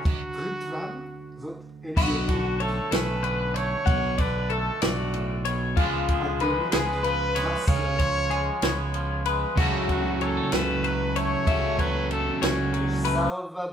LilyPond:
<<
  \new Staff \with { instrumentName = "Clean electric guitar" } { \time 6/8 \key b \minor \tempo 4. = 63 r2. | fis'4 cis''8 a'8 b'8 cis''8 | fis''8 d''8 a'8 d''4 cis''8 | eis'4 b'8 gis'8 b'8 cis''8 |
eis''8 cis''8 gis'8 cis''4 b'8 | fis'4 cis''8 a'8 b'8 cis''8 | e''8 cis''8 a'8 cis''4 b'8 | }
  \new Staff \with { instrumentName = "Trumpet" } { \time 6/8 \key b \minor fis'2~ fis'8 r8 | r8 fis'8 a'8 b'4 cis''8~ | cis''8 b'8 a'8 fis'4 r8 | r8 gis'8 b'8 b'4. |
cis''2 r4 | r8 fis'8 a'8 b'4 cis''8~ | cis''8 b'8 a'8 fis'4 r8 | }
  \new Staff \with { instrumentName = "Overdriven electric guitar" } { \time 6/8 \key b \minor r2. | r2. | r2. | r2. |
r2. | <cis fis cis' fis' a'>2. | <cis fis cis' fis' a'>2. | }
  \new Staff \with { instrumentName = "Clean electric guitar" } { \clef bass \time 6/8 \key b \minor << { fis2. | r4 a8 cis'4 a8 | r4 a2 | <eis gis b d'>4 gis8 b4 gis8 |
r4 gis8 b4 gis8 | <fis a cis' e'>4 fis16 a16 cis'4 a8 | r4 a8 cis'4 a8 | } \\ { d,2. | b,8 d4. d4 | b,8 d4 g,8 a,8 b,8 | cis8 eis4. eis4 |
cis8 eis4. eis4 | cis8 fis4. fis4 | cis8 fis4. fis4 | } >> }
  \new Staff \with { instrumentName = "Fingered electric bass" } { \clef bass \time 6/8 \key b \minor r2. | b,,4. b,,4. | b,,4. b,,4. | cis,4. cis,4. |
cis,4. cis,4. | cis,4. cis,4. | cis,4. cis,4. | }
  \new DrumStaff \with { instrumentName = "Drums" } \drummode { \time 6/8 <cymc bd>4. r4. | <cymc bd>8 <bd cymr>8 cymr8 <cymr sn>8 cymr8 cymr8 | <bd cymr>8 <bd cymr>8 cymr8 <cymr sn>8 cymr8 cymr8 | <cymc bd>8 <bd cymr>8 cymr8 <cymr sn>8 cymr8 cymr8 |
<bd cymr>8 <bd cymr>8 cymr8 <cymr sn>8 cymr8 cymr8 | <cymc bd>8 <bd cymr>8 cymr8 <cymr sn>8 cymr8 cymr8 | <bd cymr>8 <bd cymr>8 cymr8 <cymr sn>8 cymr8 cymr8 | }
>>